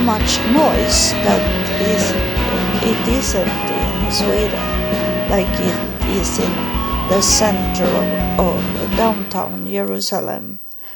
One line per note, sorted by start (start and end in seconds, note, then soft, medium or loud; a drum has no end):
0.01 0.17 F#2 medium
0.01 crash medium
0.19 0.36 E1 loud
0.19 0.73 E2 loud
0.19 0.73 B2 loud
0.19 0.73 E3 loud
0.19 0.76 C#5 loud
0.19 kick loud
0.19 crash medium
0.38 0.53 E1 loud
0.38 crash medium
0.56 0.71 E1 medium
0.56 snare loud
0.56 crash medium
0.74 0.90 E1 medium
0.74 1.27 E2 medium
0.74 1.28 B2 medium
0.74 1.27 E3 loud
0.74 0.91 D#5 loud
0.74 kick loud
0.74 crash medium
0.91 1.08 E1 loud
0.91 1.12 E5 loud
0.91 kick loud
0.91 crash medium
1.10 1.26 E1 medium
1.10 1.48 D#5 loud
1.10 crash medium
1.27 1.44 B1 loud
1.27 1.45 E2 medium
1.27 1.46 B2 medium
1.27 1.46 E3 medium
1.27 snare loud
1.27 crash medium
1.46 1.62 F#1 medium
1.46 1.99 F#2 loud
1.46 2.00 C#3 loud
1.46 2.01 F#3 loud
1.46 1.66 C#5 medium
1.46 kick loud
1.46 crash medium
1.64 1.80 F#1 medium
1.64 2.09 D#5 loud
1.64 crash loud
1.81 1.97 F#1 loud
1.81 crash medium
1.99 2.16 F#1 medium
1.99 2.36 F#2 medium
1.99 2.36 C#3 medium
1.99 2.37 F#3 loud
1.99 snare loud
1.99 crash loud
2.09 2.19 C#5 loud
2.18 2.35 A#1 loud
2.18 2.37 C#5 medium
2.18 kick medium
2.18 crash medium
2.36 2.52 B1 medium
2.36 2.90 B2 medium
2.36 2.90 F#3 medium
2.36 2.89 B3 loud
2.36 2.92 B4 medium
2.36 kick loud
2.36 snare medium
2.54 2.70 B1 medium
2.54 snare medium
2.72 2.88 B1 medium
2.72 snare medium
2.90 3.07 B1 medium
2.90 3.09 B2 medium
2.90 3.09 F#3 medium
2.90 3.08 B3 loud
2.90 snare medium
3.09 3.22 C#2 loud
3.09 4.35 C#3 loud
3.09 4.36 G#3 medium
3.09 4.37 C#4 medium
3.09 kick loud
3.09 open hi-hat medium
3.28 3.40 C#2 medium
3.28 kick medium
3.46 3.59 C#2 medium
3.46 3.82 G#5 loud
3.46 snare loud
3.46 open hi-hat medium
3.63 3.76 C#3 medium
3.82 3.95 C#2 medium
3.82 4.01 B5 loud
3.82 kick loud
3.82 open hi-hat medium
4.01 4.13 G#2 medium
4.01 4.20 G#5 medium
4.01 kick medium
4.18 4.31 C#2 medium
4.18 4.38 D#5 medium
4.18 snare loud
4.18 open hi-hat medium
4.37 4.50 B1 medium
4.37 5.81 B2 medium
4.37 5.82 F#3 loud
4.37 5.82 B3 loud
4.37 4.58 C#5 medium
4.37 kick medium
4.54 4.79 B1 medium
4.54 4.74 D#5 medium
4.54 open hi-hat medium
4.74 5.80 D#5 medium
4.74 kick medium
4.91 5.16 B1 medium
4.91 snare loud
4.91 open hi-hat medium
5.28 5.41 B1 medium
5.28 kick medium
5.28 open hi-hat medium
5.46 5.59 G#2 medium
5.46 kick medium
5.65 5.77 G#2 medium
5.65 snare loud
5.65 open hi-hat medium
5.83 5.95 B1 medium
6.00 6.14 E1 medium
6.00 7.27 E2 medium
6.00 7.28 B2 medium
6.00 7.28 E3 loud
6.00 kick loud
6.00 open hi-hat medium
6.20 6.32 E1 medium
6.20 kick medium
6.37 6.50 E1 medium
6.37 snare loud
6.37 open hi-hat soft
6.56 6.68 E2 medium
6.56 6.75 B5 medium
6.74 6.87 E1 medium
6.74 6.93 C#6 medium
6.74 kick loud
6.74 open hi-hat medium
6.92 7.05 B1 medium
6.92 7.29 C#6 loud
6.92 kick medium
7.10 7.23 F1 medium
7.10 snare loud
7.10 open hi-hat medium
7.28 7.41 F#1 medium
7.28 8.73 F#2 medium
7.28 8.74 C#3 medium
7.28 8.74 F#3 loud
7.28 7.48 G#5 medium
7.28 kick loud
7.46 7.72 F#1 medium
7.46 7.83 F#5 medium
7.46 open hi-hat medium
7.65 kick medium
7.83 8.08 F#1 medium
7.83 8.19 D#5 medium
7.83 snare loud
7.83 open hi-hat medium
8.19 8.32 F#1 medium
8.19 8.37 F#5 loud
8.19 kick loud
8.19 open hi-hat medium
8.38 8.51 E2 medium
8.38 kick medium
8.56 8.69 E2 medium
8.56 snare medium
8.74 8.87 F#1 medium
8.74 snare medium
8.91 9.10 B1 medium
8.91 9.06 B2 medium
8.91 9.07 F#3 loud
8.91 9.07 B3 medium
8.91 kick medium
8.91 snare medium
8.91 crash medium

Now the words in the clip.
much noise that is it isn't in Sweden like it is in the central of downtown Jerusalem